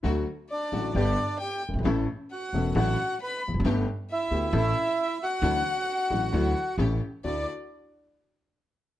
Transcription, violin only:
\new Staff \with { instrumentName = "Violin" } { \time 4/4 \key d \major \tempo 4 = 133 r4 d''4 d''4 g''8 r8 | r4 fis''4 fis''4 b''8 r8 | r4 e''4 e''4. fis''8~ | fis''2. r4 |
d''8 r2. r8 | }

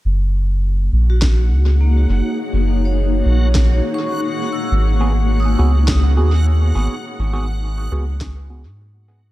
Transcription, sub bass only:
\new Staff \with { instrumentName = "Sub bass" } { \clef bass \time 4/4 \key fis \mixolydian \tempo 4 = 103 fis,,4. ais,,4 cis,4 fis,,16 r16 | r16 fis,,4~ fis,,16 ais,,4 r4. | gis,,4. cis,4 dis,4 gis,,16 r16 | r16 gis,,4~ gis,,16 cis,4~ cis,16 gis,4~ gis,16 | }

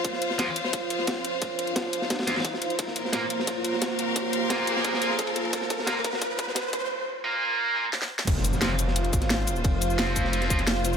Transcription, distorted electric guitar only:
\new Staff \with { instrumentName = "Distorted electric guitar" } { \time 4/4 \key bes \minor \tempo 4 = 175 r4 <f c' f'>8 r2 r8 | r2 r8 <f c' f'>8 r4 | r4 <bes f' bes'>8 r2 r8 | r4 <bes f' bes'>4. <bes f' bes'>8 r4 |
r4 <bes f' bes'>8 r2 r8 | r4 <bes f' bes'>4. <bes f' bes'>8 r4 | r4 <f c' f'>8 r2 r8 | r4 <f c' f'>4. <f c' f'>8 r4 | }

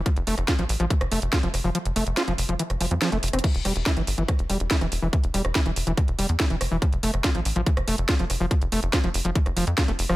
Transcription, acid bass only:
\new Staff \with { instrumentName = "Acid bass" } { \clef bass \time 4/4 \key f \lydian \tempo 4 = 142 f16 r16 a16 r16 f'16 f16 r16 f16 e16 r16 a16 r16 f'16 f16 r16 f16 | f16 r16 a16 r16 f'16 f16 r16 f16 e16 r16 f16 f16 f16 a16 r16 c'16 | e16 r16 g16 r16 e'16 e16 r16 e16 d16 r16 g16 r16 e'16 e16 r16 e16 | e16 r16 g16 r16 e'16 e16 r16 e16 d16 r16 g16 r16 e'16 e16 r16 e16 |
f16 r16 a16 r16 f'16 f16 r16 f16 e16 r16 a16 r16 f'16 f16 r16 f16 | f16 r16 a16 r16 f'16 f16 r16 f16 e16 r16 f16 r16 f'16 a16 r16 f16 | }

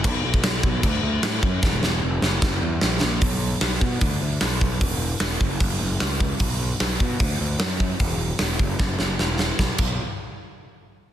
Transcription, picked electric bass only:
\new Staff \with { instrumentName = "Picked electric bass" } { \clef bass \time 4/4 \key e \lydian \tempo 4 = 151 b,,8 b,,8 b,,8 b,,8 d,8 d,8 a,8 fis,8 | e,,8 e,,8 eis,,8 fis,,8 fis,,8 e,8 ais,,8 ais,,8 | b,,4 b,,8 b,8 d,8 d,8 b,,4 | e,,4 e,,8 fis,,8 fis,,8 fis,,8 cis,4 |
b,,4 b,,8 b,8 d,8 d,8 fis,4 | e,,4 e,,8 fis,,8 fis,,8 fis,,8 e,,4 | b,,8 b,,8 r2. | }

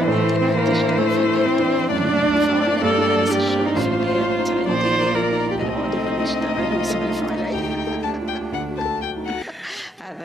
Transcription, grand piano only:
\new Staff \with { instrumentName = "Grand piano" } { \time 4/4 \key a \phrygian \tempo 4 = 129 \tuplet 3/2 { a,8 e'8 c''8 e'8 d'8 e'8 e8 e'8 c''8 e'8 d'8 e'8 } | \key d \phrygian \tuplet 3/2 { fis,8 d'8 d''8 d'8 c'8 d'8 g,8 d'8 d''8 d'8 c'8 d'8 } | \tuplet 3/2 { a,,8 f'8 c''8 f'8 ees'8 f'8 bes,,8 f'8 bes'8 f'8 ees'8 f'8 } | \tuplet 3/2 { c,8 ees'8 a'8 ees'8 d'8 ees'8 c,8 c'8 a'8 ees'8 d'8 ees'8 } |
\tuplet 3/2 { d,8 g'8 a'8 g'8 f'8 g'8 d,8 fis'8 a'8 fis'8 ees'8 fis'8 } | }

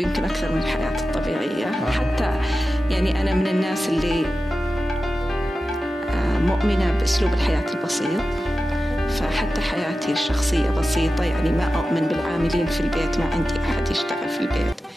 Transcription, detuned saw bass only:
\new Staff \with { instrumentName = "Detuned saw bass" } { \clef bass \time 4/4 \key ees \major \tempo 4 = 114 ees,,2~ ees,,8 r4 bes,,8~ | bes,,2~ bes,,8 r4 ees,,8 | ees,,2~ ees,,8 r4 bes,,8~ | bes,,2~ bes,,8 r4 ees,,8 |
ees,,2~ ees,,8 r4 bes,,8~ | bes,,2~ bes,,8 r4 ees,,8 | ees,,2~ ees,,8 r4 bes,,8 | }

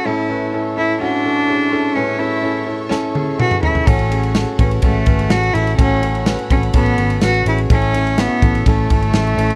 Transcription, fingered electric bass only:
\new Staff \with { instrumentName = "Fingered electric bass" } { \clef bass \time 4/4 \key fis \minor \tempo 4 = 125 r1 | r1 | a,,4~ a,,16 r16 a,,8 a,,8 gis,,8 a,,8 a,,8 | a,,4~ a,,16 r16 a,,8 a,,8 gis,,8 a,,8 a,,8 |
a,,4~ a,,16 r16 a,,8 a,,8 gis,,8 a,,8 a,,8 | }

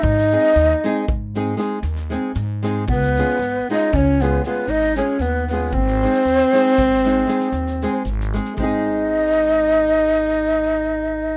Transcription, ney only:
\new Staff \with { instrumentName = "Ney" } { \time 11/8 \key gis \major \tempo 4 = 116 dis''2 r2. r8 | b'4. dis''8 cis''8 b'8 b'8 dis''8 cis''8 b'8 b'8 | bis'1~ bis'8 r4 | dis''1~ dis''4. | }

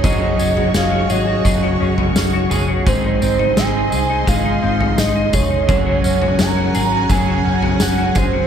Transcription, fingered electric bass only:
\new Staff \with { instrumentName = "Fingered electric bass" } { \clef bass \time 4/4 \key ges \lydian \tempo 4 = 85 ges,,8 ges,,8 ges,,8 aes,,8 ges,,8 ges,,8 ges,,8 ges,,8 | aes,,8 aes,,8 aes,,8 c,8 aes,,8 aes,,8 aes,,8 f,,8 | ges,,8 ges,,8 ges,,8 aes,,8 ges,,8 ges,,8 ges,,8 ges,,8 | }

